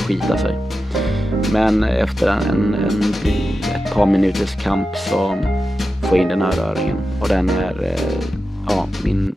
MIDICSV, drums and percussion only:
0, 0, Header, 1, 2, 480
1, 0, Start_track
1, 0, Key_signature, -3, "minor"
1, 0, Tempo, 362976
1, 465, Time_signature, 4, 2, 24, 8
1, 12263, End_track
2, 0, Start_track
2, 0, Title_t, "Drums"
2, 280, Note_on_c, 9, 38, 36
2, 412, Note_off_c, 9, 38, 0
2, 449, Note_on_c, 9, 36, 30
2, 451, Note_on_c, 9, 25, 41
2, 581, Note_off_c, 9, 36, 0
2, 929, Note_on_c, 9, 44, 45
2, 930, Note_on_c, 9, 38, 54
2, 1061, Note_off_c, 9, 44, 0
2, 1062, Note_off_c, 9, 38, 0
2, 1239, Note_on_c, 9, 38, 32
2, 1372, Note_off_c, 9, 38, 0
2, 1411, Note_on_c, 9, 36, 29
2, 1416, Note_off_c, 9, 25, 0
2, 1416, Note_on_c, 9, 25, 40
2, 1543, Note_off_c, 9, 36, 0
2, 1891, Note_on_c, 9, 44, 53
2, 1892, Note_on_c, 9, 38, 55
2, 2023, Note_off_c, 9, 44, 0
2, 2024, Note_off_c, 9, 38, 0
2, 2205, Note_on_c, 9, 38, 33
2, 2338, Note_off_c, 9, 38, 0
2, 2376, Note_on_c, 9, 36, 32
2, 2380, Note_off_c, 9, 25, 0
2, 2380, Note_on_c, 9, 25, 46
2, 2508, Note_off_c, 9, 36, 0
2, 2866, Note_on_c, 9, 44, 51
2, 2868, Note_on_c, 9, 38, 51
2, 2999, Note_off_c, 9, 44, 0
2, 3000, Note_off_c, 9, 38, 0
2, 3170, Note_on_c, 9, 38, 35
2, 3302, Note_off_c, 9, 38, 0
2, 3339, Note_on_c, 9, 36, 28
2, 3345, Note_off_c, 9, 25, 0
2, 3345, Note_on_c, 9, 25, 39
2, 3471, Note_off_c, 9, 36, 0
2, 3826, Note_on_c, 9, 44, 45
2, 3958, Note_off_c, 9, 44, 0
2, 3981, Note_on_c, 9, 38, 57
2, 4113, Note_off_c, 9, 38, 0
2, 4137, Note_on_c, 9, 38, 71
2, 4270, Note_off_c, 9, 38, 0
2, 4300, Note_off_c, 9, 25, 0
2, 4300, Note_on_c, 9, 25, 35
2, 4300, Note_on_c, 9, 36, 59
2, 4300, Note_on_c, 9, 49, 62
2, 4432, Note_off_c, 9, 36, 0
2, 4432, Note_off_c, 9, 49, 0
2, 4787, Note_on_c, 9, 44, 44
2, 4788, Note_on_c, 9, 38, 47
2, 4919, Note_off_c, 9, 44, 0
2, 4920, Note_off_c, 9, 38, 0
2, 5094, Note_on_c, 9, 38, 33
2, 5227, Note_off_c, 9, 38, 0
2, 5264, Note_on_c, 9, 36, 33
2, 5266, Note_off_c, 9, 25, 0
2, 5266, Note_on_c, 9, 25, 46
2, 5396, Note_off_c, 9, 36, 0
2, 5744, Note_on_c, 9, 44, 51
2, 5746, Note_on_c, 9, 38, 55
2, 5877, Note_off_c, 9, 44, 0
2, 5878, Note_off_c, 9, 38, 0
2, 6056, Note_on_c, 9, 38, 34
2, 6188, Note_off_c, 9, 38, 0
2, 6223, Note_off_c, 9, 25, 0
2, 6223, Note_on_c, 9, 25, 47
2, 6223, Note_on_c, 9, 36, 31
2, 6355, Note_off_c, 9, 36, 0
2, 6694, Note_on_c, 9, 44, 48
2, 6695, Note_on_c, 9, 38, 52
2, 6826, Note_off_c, 9, 44, 0
2, 6827, Note_off_c, 9, 38, 0
2, 7181, Note_off_c, 9, 25, 0
2, 7181, Note_on_c, 9, 25, 50
2, 7181, Note_on_c, 9, 36, 32
2, 7313, Note_off_c, 9, 36, 0
2, 7661, Note_on_c, 9, 44, 49
2, 7662, Note_on_c, 9, 38, 54
2, 7793, Note_off_c, 9, 44, 0
2, 7794, Note_off_c, 9, 38, 0
2, 7970, Note_on_c, 9, 38, 38
2, 8102, Note_off_c, 9, 38, 0
2, 8138, Note_on_c, 9, 36, 28
2, 8142, Note_off_c, 9, 25, 0
2, 8142, Note_on_c, 9, 25, 41
2, 8270, Note_off_c, 9, 36, 0
2, 8611, Note_on_c, 9, 44, 42
2, 8612, Note_on_c, 9, 38, 56
2, 8743, Note_off_c, 9, 44, 0
2, 8744, Note_off_c, 9, 38, 0
2, 8928, Note_on_c, 9, 38, 33
2, 9061, Note_off_c, 9, 38, 0
2, 9093, Note_off_c, 9, 25, 0
2, 9093, Note_on_c, 9, 25, 39
2, 9095, Note_on_c, 9, 36, 29
2, 9227, Note_off_c, 9, 36, 0
2, 9575, Note_on_c, 9, 44, 51
2, 9576, Note_on_c, 9, 38, 55
2, 9707, Note_off_c, 9, 44, 0
2, 9708, Note_off_c, 9, 38, 0
2, 9884, Note_on_c, 9, 38, 34
2, 10016, Note_off_c, 9, 38, 0
2, 10054, Note_on_c, 9, 36, 32
2, 10057, Note_off_c, 9, 25, 0
2, 10057, Note_on_c, 9, 25, 46
2, 10187, Note_off_c, 9, 36, 0
2, 10534, Note_on_c, 9, 44, 58
2, 10535, Note_on_c, 9, 38, 54
2, 10666, Note_off_c, 9, 44, 0
2, 10667, Note_off_c, 9, 38, 0
2, 10695, Note_on_c, 9, 38, 26
2, 10828, Note_off_c, 9, 38, 0
2, 10850, Note_on_c, 9, 38, 40
2, 10983, Note_off_c, 9, 38, 0
2, 11013, Note_off_c, 9, 25, 0
2, 11013, Note_on_c, 9, 25, 45
2, 11017, Note_on_c, 9, 36, 30
2, 11149, Note_off_c, 9, 36, 0
2, 11489, Note_on_c, 9, 44, 52
2, 11490, Note_on_c, 9, 38, 56
2, 11621, Note_off_c, 9, 44, 0
2, 11622, Note_off_c, 9, 38, 0
2, 11806, Note_on_c, 9, 38, 37
2, 11938, Note_off_c, 9, 38, 0
2, 11974, Note_off_c, 9, 25, 0
2, 11974, Note_on_c, 9, 25, 40
2, 11978, Note_on_c, 9, 36, 30
2, 12111, Note_off_c, 9, 36, 0
2, 12263, Note_off_c, 9, 25, 0
2, 12263, End_track
0, 0, End_of_file